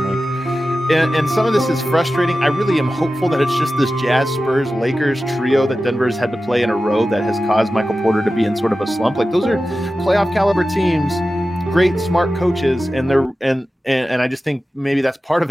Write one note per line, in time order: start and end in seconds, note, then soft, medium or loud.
0.00 5.52 C3 medium
0.00 0.19 G4 medium
0.00 0.45 D#6 medium
0.45 0.74 F4 medium
0.45 1.04 D#6 medium
1.01 1.16 D#4 medium
1.01 1.62 D6 medium
1.30 1.45 F4 medium
1.57 1.72 C4 medium
1.57 2.16 C6 medium
1.86 2.00 G4 medium
2.14 2.43 F4 medium
2.14 2.74 D6 medium
2.70 2.84 D#4 medium
2.70 3.27 C6 medium
2.98 3.12 D#4 medium
3.26 3.55 F4 medium
3.26 3.86 D6 medium
3.81 3.96 G4 medium
3.81 4.39 C6 medium
4.10 4.24 A4 medium
4.38 4.52 G4 medium
4.38 4.65 G5 medium
4.65 4.80 F4 medium
4.65 5.19 G5 medium
4.93 5.08 D#4 medium
5.21 5.36 F4 medium
5.21 5.76 G#5 medium
5.50 9.44 G#2 medium
5.50 5.65 G#4 medium
5.78 6.07 G4 medium
6.07 6.64 F5 medium
6.62 6.77 F4 medium
6.62 7.18 G#5 medium
6.91 7.05 D#4 medium
7.19 7.47 F4 medium
7.19 7.76 G#5 medium
7.75 8.03 G4 medium
7.75 8.33 G5 medium
8.30 8.59 F4 medium
8.30 8.60 F5 medium
8.59 9.15 G5 medium
8.88 9.02 D#4 medium
9.15 9.29 F4 medium
9.15 9.22 G#5 medium
9.43 13.25 F2 medium
9.43 9.57 C4 medium
9.43 12.75 A5 medium
9.71 9.85 G4 medium
9.98 10.27 F4 medium
10.55 10.69 D#4 medium
10.83 10.97 D#4 medium
11.10 11.39 F4 medium
11.66 11.81 G4 medium
11.95 12.09 A4 medium
12.23 12.37 G4 medium
12.51 12.65 F4 medium
12.79 12.93 D#4 medium
13.08 13.22 F4 medium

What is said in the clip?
Like, and, and, some of this is frustrating. I really am hopeful that it's just this Jazz, Spurs, Lakers trio that Denver's had to play in a row that has caused Michael Porter to be in sort of a slump. Like those are playoff caliber teams, great, smart coaches, and they're and and, and I just think maybe that's part of